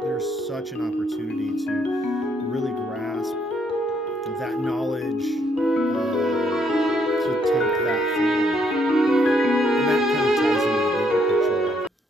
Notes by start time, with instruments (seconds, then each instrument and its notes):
Already playing: flugelhorn F#4
0.02 marimba A#4
0.20 marimba G#4
0.39 marimba F#4
0.57 marimba F#4
0.75 marimba D#4
0.93 marimba D#4
1.12 marimba F#4
1.30 marimba C#4
1.49 marimba D#4
1.67 marimba C#4, flugelhorn D#4, celesta G#6
1.85 marimba F#4, flugelhorn F#4
2.04 marimba B3
2.22 marimba F#4, flugelhorn G#4
2.40 marimba G#4
2.59 marimba F#4, flugelhorn F#4
2.77 marimba F#4
2.96 marimba E4, flugelhorn E4
3.14 marimba F#4, flugelhorn G#4
3.33 marimba G#4
3.51 marimba F#4, flugelhorn A#4
3.70 flugelhorn G#4, marimba A#4
3.89 marimba G#4
4.07 marimba F#4
4.26 marimba F#4
4.45 marimba E4
4.64 marimba E4
4.83 marimba G#4
5.02 marimba C#4
5.20 marimba D#4
5.38 marimba C#4
5.57 marimba E4, viola E4, flugelhorn B4
5.76 marimba B3, celesta E6
5.95 marimba F#4, flugelhorn C#5
6.13 marimba G#4, flugelhorn B4
6.32 marimba F#4, flugelhorn A#4
6.51 marimba F#4, celesta C#6
6.69 marimba D#4, flugelhorn G#4
6.88 marimba F#4
7.06 marimba G#4, flugelhorn B4
7.25 marimba F#4
7.43 viola D#4, flugelhorn F#4, marimba A#4
7.60 marimba G#4, flugelhorn A#4, celesta F#6
7.73 celesta A#6
7.80 marimba F#4
7.89 celesta B6
7.98 marimba F#4
8.16 marimba D#4, flugelhorn G#4
8.35 marimba D#4
8.53 marimba F#4, flugelhorn F#4
8.71 marimba C#4, flugelhorn A#4
8.89 marimba D#4, viola F#4
9.07 marimba C#4, flugelhorn B4
9.26 marimba F#4, viola G#4, celesta G#6
9.40 celesta B6
9.45 marimba B3
9.64 marimba F#4, flugelhorn A#4
9.82 marimba G#4
10.00 marimba F#4, flugelhorn G#4
10.18 marimba F#4
10.37 marimba D#4, flugelhorn A#4
10.55 marimba F#4, flugelhorn C#5
10.74 marimba G#4
10.92 marimba F#4, flugelhorn B4
11.10 viola F#4, marimba A#4, flugelhorn A#4
11.29 marimba G#4
11.42 flugelhorn D#5
11.48 marimba F#4, flugelhorn C#5
11.67 marimba F#4